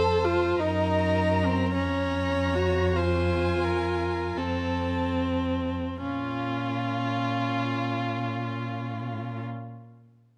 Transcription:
Already playing: F2 A4 C5 A5
0.24 F4
0.60 F#2 D#4 A#4 A#5
1.46 C4
1.74 F2 C#4 C#5 A#5
2.55 F#4
2.96 F4 C5 G#5
3.64 A#4
4.37 F2 C4 A4 A5
6.02 A#2 C#4 F4

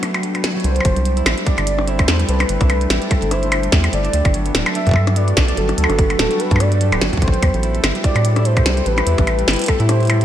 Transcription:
Already playing: F#3 A3 B3 D4 F#4 A4
0.03 A3, closed hi-hat, percussion blips
0.14 G3, closed hi-hat, percussion blips
0.23 A3, closed hi-hat
0.35 B3, closed hi-hat, percussion blips
0.44 F#3, snare, closed hi-hat
0.55 F#3
0.60 closed hi-hat
0.64 C2 C5, closed hi-hat
0.76 G3, closed hi-hat
0.80 percussion blips
0.85 G1 C4 D4, kick, closed hi-hat
0.96 C2 A4, closed hi-hat
1.05 C4, closed hi-hat
1.17 E4, closed hi-hat
1.26 A1 A3, snare, closed hi-hat, percussion blips
1.38 closed hi-hat
1.46 G3 D5, kick, closed hi-hat
1.58 G1 D4, closed hi-hat, percussion blips
1.67 closed hi-hat
1.79 C4, percussion blips
1.87 E4 C5, closed hi-hat
1.99 A3, kick, closed hi-hat, percussion blips
2.08 E2, snare, closed hi-hat
2.20 G3, closed hi-hat
2.29 C2 D4 B4, closed hi-hat
2.40 closed hi-hat, percussion blips
2.49 G1 C4, closed hi-hat
2.61 C2 E4, kick, closed hi-hat, percussion blips
2.70 A3, closed hi-hat, percussion blips
2.81 closed hi-hat
2.90 A1 G3, snare, closed hi-hat
3.02 D4, closed hi-hat
3.11 A4, kick, closed hi-hat, percussion blips
3.22 G1 C4, closed hi-hat
3.31 E4 C5, closed hi-hat, percussion blips
3.43 A3, closed hi-hat
3.52 closed hi-hat, percussion blips
3.63 G3, closed hi-hat
3.72 E2 D4, kick, snare, closed hi-hat
3.84 closed hi-hat, percussion blips
3.93 G1 A3 D5, closed hi-hat
4.05 D4, closed hi-hat
4.13 D2 G3, closed hi-hat
4.25 G1 B3, kick, closed hi-hat, percussion blips
4.34 F#3, closed hi-hat
4.46 B3, closed hi-hat
4.55 D1 F#4, snare, closed hi-hat
4.66 A3, closed hi-hat, percussion blips
4.75 D4 E5, closed hi-hat
4.87 G2 G3, kick, closed hi-hat
4.89 kick
4.91 kick
4.94 kick, percussion blips
5.07 F#3, closed hi-hat, percussion blips
5.16 B3 D5, closed hi-hat
5.28 closed hi-hat
5.37 B1 A3, kick, snare, closed hi-hat, percussion blips
5.48 D4, closed hi-hat
5.57 G1 G3 A4, closed hi-hat
5.69 closed hi-hat, percussion blips
5.78 D2 F#3, closed hi-hat
5.84 percussion blips
5.90 G1 B3, closed hi-hat, percussion blips
5.99 kick, closed hi-hat
6.10 A3, closed hi-hat, percussion blips
6.19 D1 D4, snare, closed hi-hat
6.31 G3, closed hi-hat
6.40 B4, closed hi-hat
6.51 G2 F#3, kick, closed hi-hat
6.56 percussion blips
6.60 A3 D5, closed hi-hat, percussion blips
6.72 G3, closed hi-hat
6.81 A3, closed hi-hat
6.92 D1 B3, closed hi-hat, percussion blips
7.01 G1 F#3, snare
7.13 D2 F#3, kick, closed hi-hat
7.17 kick
7.22 A1 G3 C5, kick, closed hi-hat
7.28 kick
7.33 C4, closed hi-hat
7.42 E2, kick, closed hi-hat, percussion blips
7.48 E4
7.54 A1 B3, closed hi-hat
7.60 E4 G4, closed hi-hat
7.74 A3, closed hi-hat
7.84 G1, snare, closed hi-hat, percussion blips
7.95 G3, closed hi-hat
8.04 C4 D5, kick, closed hi-hat
8.16 A2, closed hi-hat, percussion blips
8.25 B3, closed hi-hat
8.36 E4 D5, closed hi-hat, percussion blips
8.45 A3 C5, closed hi-hat
8.57 kick, closed hi-hat, percussion blips
8.66 C2 G3, snare, closed hi-hat
8.77 C4, closed hi-hat
8.86 A1 B4, closed hi-hat
8.98 B3, closed hi-hat, percussion blips
9.07 E2 E4, closed hi-hat
9.18 A1 A3, kick, closed hi-hat, percussion blips
9.27 closed hi-hat, percussion blips
9.39 G3, closed hi-hat
9.48 G1 C4, snare, closed hi-hat
9.51 closed hi-hat
9.53 closed hi-hat
9.56 closed hi-hat
9.59 closed hi-hat
9.62 closed hi-hat
9.64 closed hi-hat
9.66 closed hi-hat
9.68 B3 A4, kick, closed hi-hat, percussion blips
9.80 A2 E4, closed hi-hat
9.89 A3 C5, closed hi-hat, percussion blips
10.00 closed hi-hat
10.03 closed hi-hat
10.05 closed hi-hat
10.07 G3, closed hi-hat
10.10 closed hi-hat, percussion blips
10.21 C4, closed hi-hat

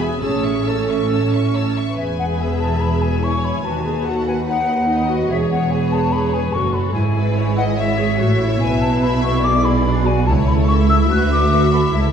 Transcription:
Already playing: E1 E2 B3
0.01 G#4 E5 G#5 B5
0.23 A1 A2 C#4 G#4 C#5 A5 E6
0.45 E5 C#6
0.67 A4 C#5 A5 E6
0.89 E5 C#6
1.11 C#5 A5 E6
1.32 E5 C#6
1.54 C#5 A5 E6
1.76 E5 C#6
1.97 E1 E2 G#4 B4 E5 G#5
2.18 F#5
2.39 E5 G#5
2.60 A5
2.80 B5
3.01 G#5
3.22 E4 C#5 G#5 C#6
3.44 B5
3.64 D#2 F#4 B4 A5
3.85 G#4
4.06 F#4 A4 F#5
4.27 B4 G#5
4.47 D#4 F#5
4.89 D#4 B4 D#5
5.11 F#4
5.30 E1 E2 G#4 C#5 E5
5.51 F#5
5.71 G#4 B4 G#5
5.92 A5
6.12 G#4 B4 B5
6.33 G#5
6.52 F#1 F#2 F#4 A4 C#6
6.73 B5
6.93 G#1 G#2 E4 G#4 B4 G#5
7.16 B4
7.37 B4 C#5
7.57 D#5 F#5
7.78 E4 C#5 E5
7.99 G#4
8.19 A1 A2 F#4 E5
8.41 E4
8.60 B1 B2 E4 B4 G#5
8.81 A5
9.02 E5 B5
9.23 C#6
9.44 G#4 D5 D6
9.64 B5
9.85 D4
10.06 F#4 G#5
10.26 C#2 E4 A4 C#5 A5
10.47 B5
10.68 E4 E5 C#6
10.89 E6
11.10 D2 F#4 B4 F#6
11.31 D6
11.52 F#4 B4
11.73 A4 B5
11.93 C#2 E4 A4 E5

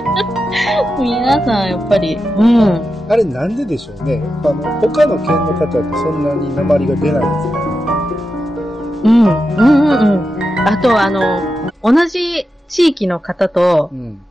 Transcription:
0.06 B1 B5
0.28 A#3
0.36 A#5
0.47 F#4
0.67 D#5 G#5
0.89 F#4
1.08 A#3 F#5
1.28 C2 F5
1.49 A3
1.70 D#4 F4
1.91 A#1 D#5
2.15 G#3
2.25 D5
2.37 B3 F4
2.55 D#2 F#3 A#3
2.59 F#4 D#5
3.99 D#2
4.21 F#3
4.44 D#4
4.64 A#3 A#4 F#5 A#5
4.86 D#4
4.96 D#5 D#6
5.07 F#3
5.27 F2 D5 G#5 D6
5.50 F3
5.73 D4
5.92 G#4 C5 C6
6.15 D4
6.36 F3
6.57 F#2
6.79 D#3
7.02 A#3 D#4
7.21 G#1 B4 G#5 B5
7.45 F3
7.54 C#5 C#6
7.66 B3 D#4
7.87 A#1 D5 A#5 D6
8.11 F3
8.33 D4
8.57 A#4
8.79 D4
9.03 F3
9.25 D#2 D#5 A#5 D#6
9.48 F#3
9.58 F5 F6
9.69 D#4
9.90 A#4 F#5 D#6 F#6
10.14 D#4
10.36 F#3
10.41 A#5 A#6
10.57 B1 B5 F#6 B6
10.80 F#3
10.90 A#5 A#6
11.02 D#4
11.21 A#4 G#5 G#6
11.43 D#4
11.63 F#3

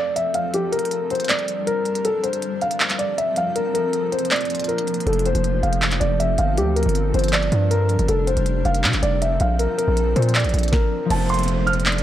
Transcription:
Already playing: F3 C4 A4 D5
0.16 E5, closed hi-hat
0.34 F5, closed hi-hat
0.54 G3 D4 G4 A#4, closed hi-hat
0.72 A#4, closed hi-hat
0.79 closed hi-hat
0.85 closed hi-hat
0.91 closed hi-hat
1.10 C5, closed hi-hat
1.15 closed hi-hat
1.20 closed hi-hat
1.25 closed hi-hat
1.29 D5, clap, closed hi-hat
1.39 closed hi-hat
1.48 closed hi-hat
1.67 A#4, closed hi-hat
1.85 closed hi-hat, open hi-hat
1.95 closed hi-hat
2.05 F3 C4 A4, closed hi-hat
2.23 C5, closed hi-hat
2.33 closed hi-hat
2.42 closed hi-hat
2.61 F5, closed hi-hat
2.71 closed hi-hat
2.80 clap, closed hi-hat
2.90 clap, closed hi-hat
2.99 D5, closed hi-hat
3.18 E5, closed hi-hat
3.36 F5, closed hi-hat
3.55 F3 A#3 D4 A#4, closed hi-hat
3.74 A#4, closed hi-hat
3.93 closed hi-hat
4.12 C5, closed hi-hat
4.19 closed hi-hat
4.25 closed hi-hat
4.31 D5, clap, closed hi-hat
4.36 closed hi-hat
4.41 closed hi-hat
4.45 closed hi-hat
4.50 closed hi-hat
4.55 closed hi-hat
4.60 closed hi-hat
4.64 A#4, closed hi-hat
4.69 closed hi-hat
4.78 closed hi-hat
4.87 closed hi-hat, open hi-hat
4.94 closed hi-hat
5.00 closed hi-hat
5.07 F1 C4 A4, closed hi-hat
5.13 closed hi-hat
5.19 closed hi-hat
5.25 C5, closed hi-hat
5.35 F1, closed hi-hat
5.44 closed hi-hat
5.63 F1 F5, closed hi-hat
5.73 closed hi-hat
5.82 clap, closed hi-hat
5.92 clap, closed hi-hat
6.00 F1 D5, closed hi-hat
6.20 E5, closed hi-hat
6.38 G1 F5, closed hi-hat
6.57 D2 G3 D4 G4 A#4, closed hi-hat
6.76 A#4, closed hi-hat
6.83 G1, closed hi-hat
6.89 closed hi-hat
6.95 closed hi-hat
7.14 G1 C5, closed hi-hat
7.19 closed hi-hat
7.24 closed hi-hat
7.28 closed hi-hat
7.33 D5, clap, closed hi-hat
7.42 closed hi-hat
7.52 G2, closed hi-hat
7.71 A#4, closed hi-hat
7.89 closed hi-hat, open hi-hat
7.99 G1, closed hi-hat
8.08 F1 F3 C4 A4, closed hi-hat
8.27 C5, closed hi-hat
8.37 F1, closed hi-hat
8.46 closed hi-hat
8.65 F1 F5, closed hi-hat
8.74 closed hi-hat
8.84 C3, clap, closed hi-hat
8.93 F1, clap, closed hi-hat
9.03 F1 D5, closed hi-hat
9.22 E5, closed hi-hat
9.40 A#1 F5, closed hi-hat
9.59 A#4, closed hi-hat
9.78 A#4, closed hi-hat
9.88 A#1
9.97 closed hi-hat
10.16 A#2 C5, closed hi-hat
10.22 closed hi-hat
10.29 closed hi-hat
10.35 D5, clap, closed hi-hat
10.40 closed hi-hat
10.44 A1, closed hi-hat
10.49 closed hi-hat
10.54 A#1, closed hi-hat
10.59 closed hi-hat
10.63 closed hi-hat
10.68 A#4, closed hi-hat
10.73 kick, snare
11.05 F3 A3
11.10 F1 C4 F4 C5 A5, closed hi-hat, crash, downlifter
11.15 A4
11.29 C6, closed hi-hat
11.34 closed hi-hat
11.39 closed hi-hat
11.43 closed hi-hat
11.48 closed hi-hat
11.67 F6, closed hi-hat
11.73 closed hi-hat
11.80 closed hi-hat
11.86 D5, clap, closed hi-hat
11.92 closed hi-hat
11.98 closed hi-hat

